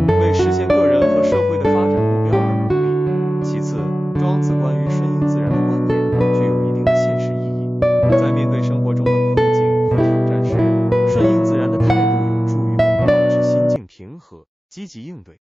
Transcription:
0.08 F#2 A4
0.39 F#3 F#4
0.70 D4 D5
1.02 A3 C#5
1.32 G2 B4
1.65 G3 D4 A4
1.97 A2
2.33 G3 C#4 G4
2.70 D3 F#4
3.06 F#3
3.42 D4
3.78 F#3
4.15 D3
4.50 D4
4.86 F#3
5.22 D4
5.47 B2 F#3
5.53 D4
5.90 A4
6.12 B2 F#3
6.18 D4 B4
6.87 E5
7.82 D5
8.03 B2 G3
8.10 E4 C#5
9.06 B4
9.37 A4
9.91 B2 G3
9.98 E4 G4
10.52 A#2 F#3
10.59 E4
10.92 B4
11.15 A#2 F#3
11.20 E4 C#5
11.80 A#2 F#3
11.87 E4 F#5
12.79 E5
12.99 B2 F#3
13.06 D4 D5

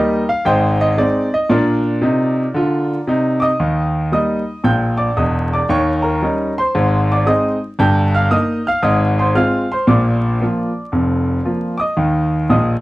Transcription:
Already playing: G3 A#3 D#4 G4 A#4 D#5
0.29 F5
0.45 G#1 G#2 C5 D#5 G5
0.81 D#5
0.98 G#3 C4 D#4 D5
1.34 D#5
1.49 A#2 D4 F4 A#4 D5
2.02 C3 D#4
2.54 D3 F4
3.07 C3 D#4
3.40 D#5 D6 D#6
3.60 D#2 D#3
4.12 G3 A#3 D#4 D#5 D#6
4.64 A#1 A#2 G5 G6
4.97 D5 D6
5.17 E1 E2 D#5 D#6
5.53 D5 D6
5.69 D#2 D#3 C#5 C#6
6.02 A#4 A#5
6.22 G3 C#4 D#4
6.58 C5 C6
6.75 G#1 G#2
7.12 D5 D6
7.26 G#3 C4 D#4 D#5 D#6
7.79 G1 G2 G5 G6
8.15 F5 F6
8.31 A#3 D#4 D#5 D#6
8.67 F5 F6
8.82 G#1 G#2 D#5 D#6
9.19 C5 C6
9.35 G#3 C4 F4 F5 F6
9.72 C5 C6
9.87 A#1 A#2 D5 D6
10.41 F3 A#3 F4
10.92 F1 F2
11.45 F3 A#3 F4
11.78 D#5 D6 D#6
11.97 D#2 D#3
12.49 A#1 A#2 D#5 D#6

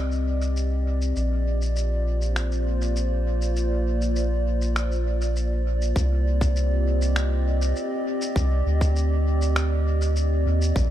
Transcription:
Already playing: C2 C4 G4 D5 D#5
0.11 shaker
0.42 shaker
0.56 shaker
1.01 shaker
1.16 A#1 A#3, shaker
1.36 F4
1.61 C5, shaker
1.76 shaker
2.22 shaker
2.36 finger snap, shaker
2.52 shaker
2.81 shaker
2.96 shaker
3.42 shaker
3.56 shaker
4.01 shaker
4.16 shaker
4.61 shaker
4.76 finger snap, shaker
4.91 shaker
5.21 shaker
5.36 shaker
5.81 shaker
5.96 C2 C4, kick, shaker
6.09 G4
6.41 kick, shaker
6.54 D#5, shaker
7.01 shaker
7.16 finger snap, shaker
7.61 shaker
7.76 shaker
8.21 shaker
8.36 C2, kick, shaker
8.66 D2
8.81 kick, shaker
8.96 shaker
9.41 shaker
9.56 finger snap, shaker
10.01 shaker
10.16 shaker
10.46 D#2
10.61 shaker
10.76 A#1 A#3, kick, shaker

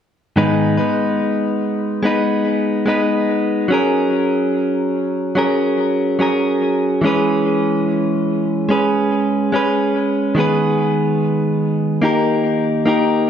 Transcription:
0.36 G#2 D#3 G#3 B3 D#4 B4
0.77 G#3 B3 D#4 B4
2.03 G#3 B3 D#4 B4
2.86 G#3 B3 D#4 B4
3.68 F#3 C#4 G#4
3.74 A#4
5.35 F#3 C#4 G#4 A#4
6.19 F#3 C#4 G#4 A#4
7.01 E3 G#3 C#4
7.06 G#4 B4
8.69 G#3 C#4 G#4 B4
9.52 G#3 C#4 G#4 B4
10.35 D#3 G#3 B3
10.39 G#4 B4
12.02 A#3 D#4 G4 A#4
12.86 A#3 D#4 G4 A#4

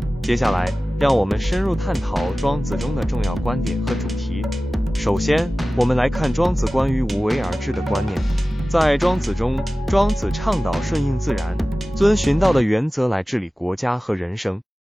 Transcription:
Already playing: E1 F#4 B4 G#5
0.02 low conga
0.24 F#1, closed hi-hat, high conga
0.45 G#1, snare, clap
0.58 high conga
0.67 closed hi-hat, low woodblock
1.01 high conga, low woodblock
1.10 C#2, closed hi-hat
1.31 A1 A3 E4, kick, high conga
1.44 low conga
1.52 closed hi-hat
1.65 high conga
1.74 low conga
1.94 kick, closed hi-hat, high conga
2.17 B1, snare, clap
2.29 high conga
2.38 E1, closed hi-hat
2.72 high conga, low woodblock
2.81 closed hi-hat
3.02 kick, high conga
3.15 low conga
3.24 closed hi-hat
3.36 kick, high conga
3.45 low conga
3.67 A1, closed hi-hat, high conga
3.88 B1, snare, clap
4.01 high conga
4.09 closed hi-hat
4.44 high conga, low woodblock
4.52 C#2, closed hi-hat
4.74 A1 F#4, kick, high conga
4.87 low conga
4.95 closed hi-hat
5.09 high conga
5.17 low conga
5.38 kick, closed hi-hat, high conga
5.59 B1, snare, clap
5.72 high conga
5.81 E1, closed hi-hat
6.15 high conga, low woodblock
6.24 closed hi-hat
6.45 kick, high conga
6.58 low conga
6.67 closed hi-hat, low woodblock
6.79 kick, high conga
6.88 low conga
7.09 A1, closed hi-hat, high conga
7.31 A1, snare, clap, swell
7.44 closed hi-hat, high conga
7.52 C#2, closed hi-hat, low woodblock
7.74 cross-stick
7.86 cross-stick, high conga, low woodblock
7.95 closed hi-hat, low woodblock
8.08 cross-stick
8.16 F#1 C#5 G#5, kick, crash, high conga
8.30 low conga
8.38 closed hi-hat
8.51 high conga
8.59 low conga
8.81 kick, closed hi-hat, high conga
9.02 G#1, snare, clap
9.15 high conga
9.24 E1, closed hi-hat
9.58 high conga, low woodblock
9.67 closed hi-hat
9.88 kick, high conga
10.01 low conga
10.09 closed hi-hat
10.22 kick, high conga
10.31 low conga
10.52 F#1, closed hi-hat, high conga
10.74 G#1, snare, clap
10.87 high conga
10.95 closed hi-hat
11.29 high conga, low woodblock
11.38 A1, closed hi-hat
11.60 F#1 A5, kick, high conga
11.72 low conga
11.81 closed hi-hat
11.94 high conga
12.02 low conga
12.24 kick, closed hi-hat, high conga
12.45 G#1, snare, clap

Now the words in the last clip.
接下来。让我们深入探讨庄子中的重要观点和主题。首先，我们来看庄子关于无为而治的观念。在庄子中，庄子倡导顺应自然，遵循道的原则来治理国家和人生。